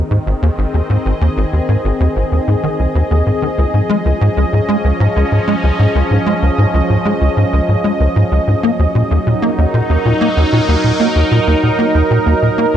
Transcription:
0.00 3.58 D#3 medium
0.00 3.58 C4 medium
0.00 9.56 G#4 medium
0.00 0.55 A#4 medium
0.00 12.76 D#5 medium
0.11 0.18 G#2 medium
0.26 0.34 G#1 loud
0.42 0.50 D#2 loud
0.58 0.66 G#1 loud
0.74 0.81 D#2 medium
0.90 0.97 G#2 medium
1.05 1.13 G#1 loud
1.21 1.29 D#2 loud
1.37 1.45 G#1 loud
1.53 1.60 D#2 medium
1.69 1.76 G#2 medium
1.84 1.92 G#1 loud
2.00 2.08 D#2 loud
2.16 2.24 G#1 medium
2.32 2.39 D#2 medium
2.48 2.55 G#2 medium
2.63 2.68 D#3 medium
2.79 2.87 C2 medium
2.95 3.02 D#2 loud
3.11 3.22 D#2 loud
3.26 3.31 G#2 medium
3.42 3.47 D#3 medium
3.58 3.66 C#2 loud
3.58 8.63 F3 medium
3.74 3.81 G#2 medium
3.81 10.65 C#4 medium
3.89 3.97 G#3 loud
4.05 4.13 C#2 medium
4.21 4.29 G#2 loud
4.37 4.44 C#2 loud
4.53 4.60 G#2 medium
4.68 4.76 G#3 loud
4.84 4.92 C#2 medium
5.00 5.08 G#2 loud
5.16 5.24 C#2 loud
5.32 5.39 G#2 medium
5.48 5.55 G#3 loud
5.63 5.71 C#2 loud
5.79 5.87 G#2 loud
5.95 6.03 C#2 loud
6.11 6.18 G#2 medium
6.26 6.34 G#3 loud
6.42 6.50 C#2 loud
6.58 6.66 G#2 loud
6.74 6.81 C#2 loud
6.90 6.97 G#2 medium
7.05 7.13 G#3 loud
7.21 7.29 C#2 loud
7.37 7.44 G#2 medium
7.53 7.60 C#2 loud
7.68 7.76 G#2 medium
7.84 7.92 G#3 loud
8.00 8.08 C#2 loud
8.16 8.24 G#2 loud
8.32 8.39 C#2 loud
8.47 8.55 G#2 medium
8.63 12.76 F#3 medium
8.63 8.71 A#3 loud
8.79 8.87 D#2 loud
8.95 9.02 A#2 medium
8.95 12.76 D#4 loud
9.11 9.18 D#2 loud
9.26 9.34 A#2 medium
9.26 12.76 A#4 medium
9.42 9.50 A#3 loud
9.58 9.66 D#2 loud
9.74 9.81 A#2 loud
9.89 9.97 D#2 loud
10.05 10.13 A#2 medium
10.21 10.29 A#3 loud
10.37 10.44 D#2 loud
10.52 10.60 A#2 loud
10.68 10.76 D#2 loud
10.84 10.92 A#2 medium
11.00 11.07 A#3 loud
11.15 11.23 D#2 loud
11.31 11.39 A#2 loud
11.47 11.55 D#2 loud
11.63 11.71 A#2 medium
11.79 11.86 A#3 loud
11.95 12.02 D#2 loud
12.11 12.18 A#2 loud
12.26 12.34 D#2 loud
12.42 12.50 A#2 medium
12.58 12.66 A#3 loud

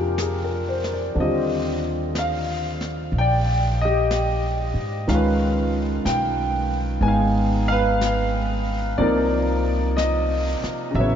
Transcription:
0.00 1.12 F2 medium
0.00 1.15 C3 soft
0.00 1.16 F3 soft
0.00 1.18 A#3 soft
0.00 1.19 D4 soft
0.00 1.20 F4 soft
0.00 0.29 G4 soft
0.00 0.43 A#4 medium
0.18 0.65 G#4 soft
0.18 brush sweep soft
0.18 snare soft
0.18 hi-hat pedal soft
0.44 0.86 A#4 soft
0.69 0.99 C5 soft
0.84 snare soft
0.93 1.28 D5 soft
1.15 3.09 D#2 medium
1.15 5.08 D3 soft
1.15 5.08 G3 soft
1.15 5.09 C4 soft
1.15 brush sweep soft
1.20 5.08 F4 soft
1.20 3.12 G4 soft
1.20 2.13 D#5 medium
2.15 3.11 F5 medium
2.15 brush sweep soft
2.15 snare soft
2.15 hi-hat pedal soft
2.81 snare soft
3.12 4.71 A#1 medium
3.12 brush sweep soft
3.18 5.08 D5 medium
3.18 3.83 G5 medium
3.81 5.08 G4 medium
3.81 5.06 D#5 medium
4.11 brush sweep soft
4.11 snare soft
4.11 hi-hat pedal soft
4.74 5.05 G#2 medium
5.07 6.01 C#2 medium
5.07 8.98 D#3 soft
5.07 6.99 G#3 soft
5.07 8.98 C#4 soft
5.07 8.99 F4 medium
5.07 6.09 F5 medium
5.07 brush sweep soft
5.07 snare soft
5.15 7.02 B4 medium
6.05 6.98 B1 medium
6.05 6.99 G5 medium
6.05 brush sweep soft
6.05 snare soft
6.05 hi-hat pedal soft
7.01 8.93 G#1 medium
7.01 8.97 G#3 soft
7.01 8.98 B3 soft
7.01 8.98 D#4 soft
7.01 7.63 G#5 medium
7.01 brush sweep soft
7.08 7.67 F5 medium
7.68 9.03 F5 loud
7.72 8.97 B4 medium
8.01 brush sweep soft
8.01 snare soft
8.01 hi-hat pedal soft
8.98 10.58 C2 medium
8.98 10.94 C3 medium
8.98 10.95 F3 soft
8.98 10.95 A#3 soft
8.98 10.95 D#4 medium
8.98 10.92 A#4 medium
8.98 9.99 D5 medium
8.98 brush sweep soft
9.97 10.98 D#5 medium
9.97 brush sweep soft
9.97 snare soft
9.97 hi-hat pedal soft
10.63 muted upright bass stroke soft
10.63 snare soft
10.91 11.15 A1 medium
10.91 11.15 C#3 soft
10.91 11.15 F#3 soft
10.95 11.15 B3 soft
10.95 11.15 E5 medium
10.95 brush sweep soft
11.00 11.15 E4 soft
11.00 11.15 C#5 medium

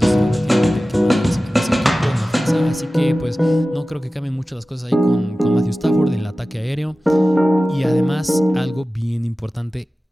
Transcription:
0.02 0.51 G#1 loud
0.02 0.22 G#3 loud
0.02 0.22 D#4 medium
0.02 0.22 F#4 medium
0.02 0.22 B4 loud
0.02 kick loud
0.02 hi-hat pedal medium
0.02 shaker medium
0.33 shaker medium
0.49 0.88 F#1 loud
0.49 0.67 G#3 medium
0.49 0.67 D#4 medium
0.49 0.67 F#4 medium
0.49 0.67 B4 medium
0.49 cross-stick medium
0.49 shaker medium
0.63 kick medium
0.63 shaker medium
0.94 1.20 D#1 medium
0.94 1.14 G#3 medium
0.94 1.14 D#4 medium
0.94 1.14 F#4 medium
0.94 1.14 B4 medium
0.94 shaker medium
1.10 cross-stick loud
1.10 shaker medium
1.25 1.66 D#1 loud
1.25 kick loud
1.25 shaker medium
1.55 cross-stick loud
1.55 shaker medium
1.72 1.99 G#1 medium
1.72 cross-stick medium
1.72 shaker medium
1.86 kick medium
1.86 cross-stick medium
1.86 clap medium
1.86 shaker medium
2.02 mid tom loud
2.16 open hi-hat medium
2.16 shaker medium
2.33 cross-stick medium
2.33 shaker medium
2.47 2.67 E3 medium
2.47 2.67 C#4 medium
2.47 2.67 D#4 medium
2.47 2.67 B4 medium
2.94 3.12 E3 medium
2.94 3.12 C#4 medium
2.94 3.12 D#4 medium
2.94 3.12 B4 medium
3.39 3.59 E3 medium
3.39 3.59 C#4 medium
3.39 3.59 D#4 medium
3.39 3.59 B4 medium
4.92 5.12 F#3 medium
4.92 5.12 B3 medium
4.92 5.12 D#4 medium
4.92 5.12 G#4 medium
5.39 5.57 F#3 medium
5.39 5.57 B3 medium
5.39 5.57 D#4 medium
5.39 5.57 G#4 medium
5.83 6.04 F#3 medium
5.83 6.04 B3 medium
5.83 6.04 D#4 medium
5.83 6.04 G#4 medium
7.06 7.34 F#3 medium
7.06 7.35 C#4 medium
7.06 7.35 D#4 medium
7.06 7.35 A#4 loud
7.36 7.57 F#3 medium
7.36 7.57 C#4 medium
7.36 7.57 D#4 medium
7.36 7.57 A#4 medium
7.84 8.02 F#3 medium
7.84 8.02 C#4 medium
7.84 8.02 D#4 medium
7.84 8.02 A#4 medium
8.28 8.48 F#3 medium
8.28 8.49 C#4 medium
8.28 8.49 D#4 medium
8.28 8.49 A#4 medium

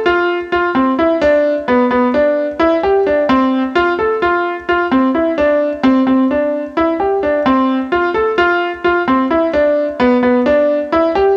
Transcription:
0.06 0.37 F4 medium
0.52 0.68 F4 medium
0.75 0.90 C4 medium
0.99 1.14 E4 medium
1.21 1.53 D4 medium
1.68 1.83 B3 medium
1.91 2.06 B3 medium
2.14 2.45 D4 medium
2.60 2.75 E4 medium
2.84 2.99 G4 medium
3.07 3.22 D4 medium
3.29 3.61 C4 medium
3.76 3.91 F4 medium
3.99 4.14 A4 medium
4.22 4.53 F4 medium
4.69 4.84 F4 medium
4.91 5.07 C4 medium
5.14 5.30 E4 medium
5.38 5.69 D4 medium
5.83 5.99 C4 medium
6.07 6.22 C4 medium
6.31 6.62 D4 medium
6.77 6.92 E4 medium
7.00 7.15 G4 medium
7.23 7.38 D4 medium
7.46 7.77 C4 medium
7.92 8.07 F4 medium
8.14 8.30 A4 medium
8.38 8.69 F4 medium
8.84 9.00 F4 medium
9.08 9.23 C4 medium
9.31 9.46 E4 medium
9.53 9.85 D4 medium
10.00 10.15 B3 medium
10.23 10.38 B3 medium
10.46 10.77 D4 medium
10.92 11.08 E4 medium
11.15 11.31 G4 medium

